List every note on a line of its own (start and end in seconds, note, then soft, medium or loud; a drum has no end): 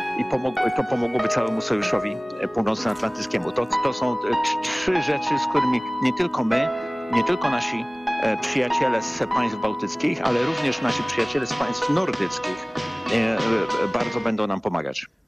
0.00 0.84 B2 soft
0.00 1.80 F#3 soft
0.00 0.85 C#4 soft
0.00 0.57 G#4 soft
0.00 0.85 A#4 medium
0.00 0.59 G#5 medium
0.57 0.91 G#4 soft
0.57 1.22 F#5 medium
0.88 2.72 B2 medium
0.88 2.72 A#4 medium
1.19 2.45 G#4 soft
1.19 1.80 D#5 medium
1.51 2.73 C#4 soft
1.82 2.76 F#3 soft
1.82 2.49 D#5 medium
2.45 2.77 G#4 soft
2.76 4.63 B2 medium
2.76 3.69 G#3 soft
2.76 3.40 B3 soft
2.76 3.08 D#4 soft
2.76 4.64 B4 soft
3.09 4.32 D#4 soft
3.40 5.26 B3 soft
3.70 5.57 G#3 soft
3.70 4.30 B5 medium
4.33 4.93 D#4 soft
4.33 4.97 A#5 medium
4.64 6.50 B2 medium
4.64 6.53 B4 soft
4.95 6.19 D#4 soft
4.95 5.24 G#5 medium
5.26 6.51 B3 soft
5.26 5.59 A#5 medium
5.56 6.51 G#3 medium
5.56 6.23 B5 medium
6.20 6.52 D#4 soft
6.50 8.37 B2 medium
6.50 7.44 G#3 soft
6.50 7.15 B3 soft
6.50 6.82 E4 soft
6.50 8.37 G#4 medium
6.50 7.16 E5 medium
6.82 8.06 E4 soft
7.13 9.00 B3 soft
7.13 7.46 B5 medium
7.44 8.35 G#3 medium
7.44 8.05 G#5 medium
8.07 8.35 E4 soft
8.07 8.72 G#5 medium
8.38 10.22 B2 medium
8.38 10.26 G#4 medium
8.70 9.93 E4 soft
8.70 9.29 A#5 medium
9.01 12.13 B3 soft
9.31 10.22 G#3 medium
9.31 9.98 B5 medium
9.94 10.22 E4 soft
10.25 10.79 B1 medium
10.25 10.86 B3 medium
10.25 kick medium
10.25 snare soft
10.25 crash medium
10.57 11.83 D#4 medium
10.57 closed hi-hat medium
10.88 11.15 F#2 medium
10.88 11.49 B3 medium
10.88 snare soft
10.88 closed hi-hat medium
11.19 12.00 B1 medium
11.19 12.44 F#4 medium
11.19 closed hi-hat medium
11.51 12.12 B3 medium
11.51 snare soft
11.51 closed hi-hat medium
11.82 13.07 B4 medium
11.82 closed hi-hat medium
12.13 12.66 B1 medium
12.13 12.74 B3 medium
12.13 kick loud
12.13 snare medium
12.13 closed hi-hat medium
12.44 13.69 D#4 medium
12.44 closed hi-hat medium
12.75 13.02 F#2 medium
12.75 13.36 B3 medium
12.75 snare medium
12.75 closed hi-hat medium
13.06 13.86 B1 medium
13.06 14.00 F#4 medium
13.06 closed hi-hat medium
13.37 14.00 B3 medium
13.37 snare medium
13.37 closed hi-hat medium
13.69 14.01 B4 medium
13.69 closed hi-hat medium
14.00 14.33 B1 medium
14.00 14.33 A#3 medium
14.00 kick loud
14.00 snare medium
14.00 closed hi-hat medium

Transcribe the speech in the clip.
i pomog, to pomogłoby całemu sojuszowi północnoatlantyckiemu. To, to są trzy rzeczy, z którymi nie tylko my, nie tylko nasi e, przyjaciele z państw bałtyckich, ale również nasi przyjaciele z państw nordyckich e, e, bardzo będą nam pomagać.